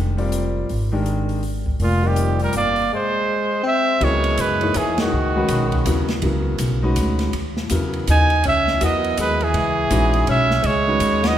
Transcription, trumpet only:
1.83 F4
2.07 G4
2.44 A#4
2.57 D5
2.95 C5
3.67 E5
4.04 C#5
4.41 B4
4.77 G#4
5.01 F#4
8.11 G#5
8.48 E5
8.85 D#5
9.21 B4
9.43 G#4
10.30 E5
10.66 C#5
11.27 D#5

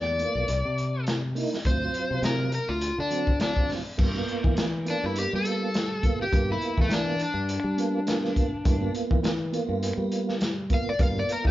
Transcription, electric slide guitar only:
Already playing: D5
1.67 C5
2.25 A#4
2.55 A#4
2.69 F4
3.00 D4
3.42 D4
4.90 D4
5.06 E4
5.18 G4
5.35 A4
6.22 G4
6.52 E4
6.81 A3
6.94 D4
7.22 D4
10.74 F5
10.89 D5
11.03 F5
11.19 D5
11.32 A#4

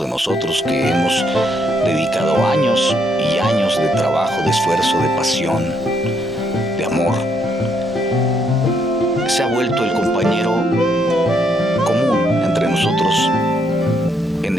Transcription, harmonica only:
0.85 G5
1.35 A4 C5 E5
1.80 D#5
1.87 E5
2.37 C5
2.90 D5
3.41 D5
3.94 E5
4.28 G5
4.47 A5
9.18 G5
9.72 F5
10.24 A4 D5 F5
10.77 C5
11.12 B4
11.29 D5
11.78 D5
12.13 C5
12.26 D#5
12.31 E5
12.68 G5
12.85 A5

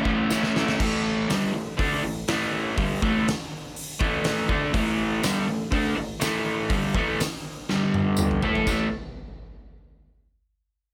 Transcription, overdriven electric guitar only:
0.04 A2 E3 A3 C#4 E4
0.30 E3 A3 C#4 E4
0.55 A3 C#4 E4
0.80 A2 E3 A3
1.28 G2 D3 G3
1.53 A2 E3
1.77 D3 A3 D4
2.04 A2 E3
2.28 A2 E3 A3
2.76 G2 D3 G3
3.02 A2 E3 A3
3.99 A2 E3 A3
4.49 D3 A3 D4
4.73 A2 E3 A3
5.22 G2 D3 G3
5.48 A2 E3
5.71 D3 A3 D4
5.96 A2 E3
6.20 A2 E3 A3
6.70 G2 D3 G3
6.95 A2 E3 A3
7.69 G2 D3 G3
8.43 A3 E4 A4
8.68 A2 E3 A3

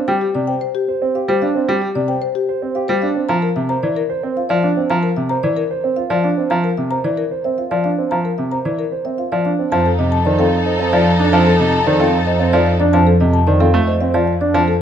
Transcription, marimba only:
0.08 G5
0.21 G4
0.35 D5
0.47 G5
0.61 C5
0.75 G4
1.15 F5
1.29 C5
1.42 F5
1.69 G5
1.82 G4
1.95 D5
2.08 G5
2.22 C5
2.35 G4
2.75 F5
2.88 C5
3.02 F5
3.29 A#5
3.42 A#4
3.56 E5
3.69 A#5
3.83 D5
3.97 A#4
4.37 F5
4.49 D5
4.63 F5
4.90 A#5
5.03 A#4
5.17 E5
5.29 A#5
5.43 D5
5.57 A#4
5.96 F5
6.10 D5
6.24 F5
6.50 A#5
6.64 A#4
6.77 E5
6.91 A#5
7.04 D5
7.17 A#4
7.44 E5
7.58 F5
7.71 D5
7.84 F5
8.11 A#5
8.25 A#4
8.38 E5
8.52 A#5
8.65 D5
8.79 A#4
9.05 E5
9.18 F5
9.32 D5
9.45 F5
9.72 A5
9.86 A4
9.99 D#5
10.12 A5
10.25 D5
10.39 A4
10.66 D#5
10.79 F5
10.93 D5
11.06 F5
11.20 D5
11.33 A5
11.46 A4
11.59 D#5
11.72 A5
11.86 D5
12.00 A4
12.27 D#5
12.40 F5
12.53 D5
12.66 F5
12.80 D5
12.93 A5
13.07 A4
13.20 D#5
13.33 A5
13.47 D5
13.61 A4
13.87 D#5
14.01 F5
14.14 D5
14.27 F5
14.41 D5
14.55 A5
14.68 A4

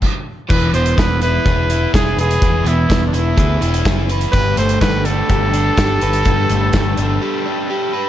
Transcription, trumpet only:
0.49 B4
0.74 C5
0.99 B4
1.22 B4
1.94 G#4
2.20 G#4
2.68 E4
3.07 D4
3.15 E4
4.32 B4
4.58 C5
4.81 B4
5.06 A4

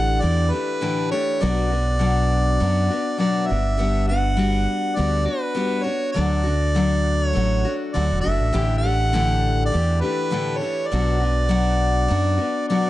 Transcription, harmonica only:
Already playing: F#5
0.21 D5
0.52 B4
1.11 C#5
1.42 D5
3.19 D5
3.46 E5
4.08 F#5
4.96 D5
5.26 B4
5.84 C#5
6.12 D5
7.25 C#5
7.93 D5
8.21 E5
8.78 F#5
9.66 D5
10.01 B4
10.57 C#5
10.88 D5
12.68 D5

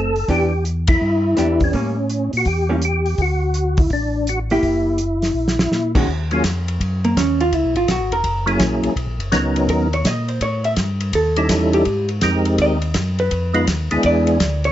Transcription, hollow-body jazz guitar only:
Already playing: A3 C4 D#4
0.29 E3 B3 D4 G4
1.37 E3 B3 D4 G4
1.73 G3 A#3 C#4
2.69 G3 A#3 C#4
4.51 A#3 E4 G4
5.95 D#3 G#3 C#4 F#4
7.05 A#3
7.17 C#4
7.41 F4
7.55 E4
7.77 F4
7.91 F#4
8.13 A#4
9.70 A#4
9.94 C#5
10.07 D#5
10.28 C5
10.42 C#5
10.65 E5
11.15 A4
11.74 G4
12.62 D#5
13.20 B4
14.06 D5
14.65 C#5

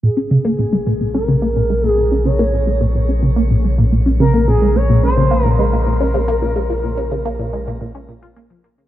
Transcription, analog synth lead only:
0.03 G#4
1.14 A#4
1.88 G#4
2.26 C#5
4.20 A#4
4.48 G#4
4.76 C#5
5.03 C5
5.43 A#4
5.59 A#4

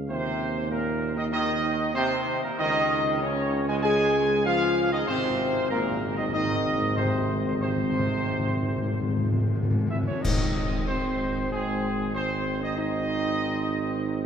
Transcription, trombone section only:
0.10 C3
0.71 A#2
1.17 D#3
1.32 D#3
1.95 C3
2.43 A#2
2.59 D#3
3.22 C#3
3.68 G#3
3.83 G#3
4.46 F3
4.92 D#3
5.08 C3
5.71 A#2
6.18 D#3
6.33 D#3
6.96 C3
7.46 C3
7.62 C3
10.24 D#3 C4
10.89 D#3 C4
11.53 D#3 C4
12.15 D#3 C4
12.77 D#3 C4

